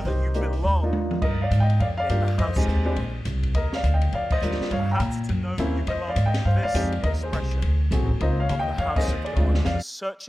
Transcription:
Already playing: A#4 D#5
0.05 C2 D#4 G4 C5, kick, open hi-hat
0.34 A#3 D4 D#4 G4, closed hi-hat
0.53 open hi-hat
0.64 D#2, high tom
0.83 A#3 D4 D#4 F4
0.93 high tom
1.11 mid tom
1.22 G2 A#4 D#5, kick, crash
1.42 D5 F5
1.51 G#2, kick, hi-hat pedal, ride
1.60 D#5 G5
1.70 ride
1.80 F2 D5 F5, kick, ride
1.98 D5 F5
2.09 G2 A#3 D4 F4 G4, kick, hi-hat pedal, ride
2.28 ride
2.38 F2 C5 D#5, kick, ride
2.56 G#3 C4 D#4 G4 G#4 C5, kick, crash
2.67 D#2, hi-hat pedal
2.85 G#3 C4 D4 G4
2.96 A#1, kick, ride
3.25 C2, kick, hi-hat pedal, ride
3.43 kick, ride
3.54 D#2 A#4 D#5, kick, ride
3.73 D5 F5, snare
3.83 D2, kick, hi-hat pedal, ride
3.94 D#5 G5
4.01 ride
4.13 F2 D5 F5, kick, ride
4.30 C5 D#5, kick, crash
4.42 D#2 G3 A#3 D4 F4, hi-hat pedal
4.51 snare
4.60 muted upright bass stroke, snare
4.71 G2 C#5 F5, kick, ride
4.91 G5 A#5
5.00 A#2, kick, hi-hat pedal, ride
5.29 F#2, kick, ride
5.58 D#2 A#3 C4 C#4 E4, kick, hi-hat pedal, ride
5.87 F2 C5 D#5, kick, ride
6.08 D5 F5
6.16 G#2, kick, hi-hat pedal, ride
6.26 D#5 G5
6.34 snare, ride
6.45 G2 C5 F5, kick
6.63 D5 F5, muted upright bass stroke
6.74 F2 G#3 C4 D#4 G4, kick, hi-hat pedal, ride
6.92 ride
7.03 D#2 A#4 D#5, kick, ride
7.23 G#4 C5
7.33 C2, kick, hi-hat pedal, ride
7.51 ride
7.62 D2, kick, ride
7.91 B1 A3 C4 F#4 G#4, kick, hi-hat pedal, ride
8.01 A1
8.09 F#1, kick
8.20 C#2 A#3 C4 D#4 F4 C5 D#5, kick, ride
8.40 C#5 F5
8.49 D#2, kick, hi-hat pedal, ride
8.59 D#5 G5
8.78 F2 C#5 F5, kick, ride
8.96 A#3 C4 D#4 G#4 C5 D#5, kick, crash
9.07 D#2, hi-hat pedal
9.25 G#4 D5, ride
9.36 D2 G#3 C4 D4 F4, kick, ride
9.54 snare
9.65 F2 D5 F5, snare, hi-hat pedal

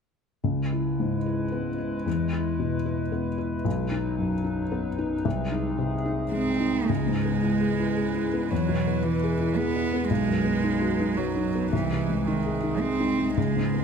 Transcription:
0.43 C#2 G#3 E4 B4
0.72 E4
1.00 G#2
1.26 E4
1.52 B3
1.78 E4
2.06 E2
2.33 E4
2.59 B2
2.86 E4
3.12 B3
3.38 E4
3.65 B1 F#3 D#4
3.91 D#4
4.18 F#2
4.44 D#4
4.72 B3
4.99 D#4
5.24 C2 G#3 G#4
5.52 D#4
5.78 C3
6.06 D#4
6.32 G#3 C4
6.60 D#4
6.88 C#2 G#3 E4 B4
7.07 G#2
7.26 B3
7.42 E4
7.60 G#4
7.80 E4
7.96 G#4
8.15 E4
8.34 B3
8.51 E2 F#3
8.69 B2
8.87 B3
9.04 E3 E4
9.23 G#4
9.40 E4
9.57 B3 G#4
9.76 E4
9.94 B3
10.09 B1 F#3 G#3 D#4
10.28 F#2
10.45 B3
10.64 D#4
10.82 F#4
11.01 D#4
11.18 F#3 F#4
11.37 D#4
11.55 B3
11.72 C2 E3 G#3 G#4
11.92 C3
12.10 G#3
12.27 D#3 D#4
12.46 G#4
12.63 D#4
12.81 C4 G#4
13.00 D#4
13.19 G#3
13.37 C#2 G#3 B3 E4
13.55 G#2
13.74 B3

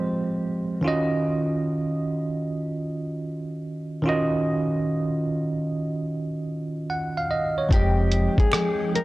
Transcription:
Already playing: F3 G#3 C4 F4 G4 C5 D#5
0.81 D#3 C#4 F4
0.86 F#4 D#5
4.02 D#3 C#4 F4
4.07 F#4 D#5
6.90 F#5
7.17 F5
7.31 D#5
7.58 C#5
7.69 F1 F3 G#3 C4 D#4 G5, kick, closed hi-hat
7.74 G#3 G4 D#5
8.12 closed hi-hat
8.38 G#4, kick, closed hi-hat
8.52 finger snap, cross-stick, closed hi-hat
8.95 A#4, closed hi-hat

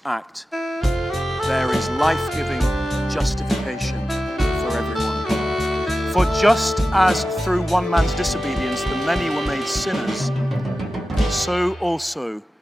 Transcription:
0.52 E4
0.81 F1 F3 C4 F4 A4 C5 F5 C6, kick, closed hi-hat
0.85 F4 A4
1.11 F1 F3 C4 G4, closed hi-hat
1.16 F4 A4
1.29 C4 F4 A4
1.39 F1 A4, closed hi-hat
1.58 C4 F4 A4
1.68 A4
1.72 F1 F3 C4 F4, snare, closed hi-hat
1.76 A4
1.98 A4
2.03 F1 F3 C4 F4 A4, closed hi-hat
2.19 C4 F4 A4
2.28 F4, closed hi-hat
2.33 F1
2.50 C4 F4 A4
2.59 C2 C3 D4 G4 C5 D5, kick, closed hi-hat
2.63 G3 C4 D4 G4
2.90 C2 G3 C4, closed hi-hat
2.95 D4 G4
3.08 C4 D4 G4
3.20 C2, kick, closed hi-hat
3.38 C4 D4 G4
3.50 C3, snare, closed hi-hat
3.54 G3 C4 D4 G4
3.81 C2 G3 C4 D4, closed hi-hat
3.86 G4
3.97 C4 D4 G4
4.09 E4, closed hi-hat
4.26 C4 D4 G4
4.36 D2 D4 E4 F#4 A4 E5 D6, kick, closed hi-hat
4.40 D3 A3 D4 E4 A4
4.67 D2 A3 G4, closed hi-hat
4.72 D4 E4 A4
4.87 D4 E4 A4
4.95 D2 A4
5.00 closed hi-hat
5.15 D4 E4 A4
5.25 F#4
5.29 D2 D3 A3 D4 E4 A4, snare, closed hi-hat
5.58 D2 A3 D4 E4 A4, closed hi-hat
5.73 D4 E4 A4
5.86 D2 E4, closed hi-hat
6.04 D4 E4 A4
6.14 D2 A4, kick
6.18 D3 A3 D4 E4 A4, closed hi-hat
6.47 D2 A3 D4 E4 A4, closed hi-hat
6.62 D4 E4 A4
6.78 D2, kick, closed hi-hat
6.92 D4 E4 A4
7.06 D3 A3 D4 E4 A4, snare, closed hi-hat
7.36 A1 A3 D4 E4 A4 A5, closed hi-hat
7.53 D4 E4 A4
7.68 closed hi-hat
7.82 D4 E4 A4
7.94 G1 G2 D3 D4 G4, kick, crash
7.98 G3 B3 G4 B4 D5
8.03 D4 G4
8.27 kick, crash
8.43 crash
8.56 kick, crash
8.72 crash
8.86 kick, crash
9.01 crash
9.16 kick, crash
9.31 crash
9.45 kick, crash
9.61 crash
9.75 kick, crash
9.93 snare
10.07 snare
10.20 high tom
10.36 high tom
10.51 mid tom
10.65 mid tom
10.79 mid tom
10.94 mid tom
11.10 G2 D4, floor tom
11.17 G1 D3 G3 B3 G4 B4 D5, kick, snare, crash
11.23 D4 G4

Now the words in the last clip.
act there is life giving justification for everyone. For just as through one man's disobedience the many were made sinners, so also